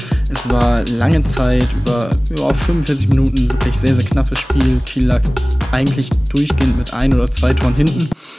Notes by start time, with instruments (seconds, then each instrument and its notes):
0.00 open hi-hat, shaker
0.11 sub bass G1, kick, shaker
0.25 shaker
0.37 clap, open hi-hat, shaker
0.50 sub bass G1, cross-stick, shaker
0.61 kick, clap, shaker
0.76 shaker
0.87 open hi-hat, shaker
1.00 sub bass G2, shaker
1.12 kick, shaker
1.25 mid tom, shaker
1.37 sub bass G1, cross-stick, open hi-hat, shaker
1.51 shaker
1.62 kick, clap, shaker
1.75 sub bass G2, shaker
1.86 open hi-hat, mid tom, shaker
2.01 shaker
2.11 sub bass G1, kick, shaker
2.26 shaker
2.37 open hi-hat, shaker
2.50 sub bass G1, cross-stick, mid tom, shaker
2.61 kick, clap, shaker
2.75 shaker
2.87 open hi-hat, shaker
2.99 sub bass G2, shaker
3.11 kick, shaker
3.26 shaker
3.36 sub bass G1, open hi-hat, shaker
3.50 cross-stick, shaker
3.61 kick, cross-stick, clap, mid tom, shaker
3.74 sub bass G2, shaker
3.87 open hi-hat, mid tom, shaker
4.00 open hi-hat, shaker
4.11 sub bass C2, kick, shaker
4.25 shaker
4.37 clap, open hi-hat, shaker
4.50 sub bass C2, cross-stick, shaker
4.61 kick, clap, shaker
4.76 shaker
4.87 open hi-hat, shaker
5.00 sub bass G1, shaker
5.11 kick, shaker
5.25 mid tom, shaker
5.36 sub bass C2, cross-stick, open hi-hat, shaker
5.50 shaker
5.61 kick, clap, shaker
5.75 sub bass G1, shaker
5.86 open hi-hat, mid tom, shaker
6.00 shaker
6.11 sub bass D2, kick, shaker
6.25 shaker
6.37 open hi-hat, shaker
6.50 sub bass D2, cross-stick, mid tom, shaker
6.61 kick, clap, shaker
6.76 shaker
6.87 open hi-hat, shaker
7.00 sub bass D1, shaker
7.11 kick, shaker
7.26 shaker
7.37 sub bass D2, open hi-hat, shaker
7.50 cross-stick, shaker
7.62 kick, cross-stick, clap, mid tom, shaker
7.75 sub bass D1, shaker
7.87 open hi-hat, mid tom, shaker
8.00 open hi-hat, shaker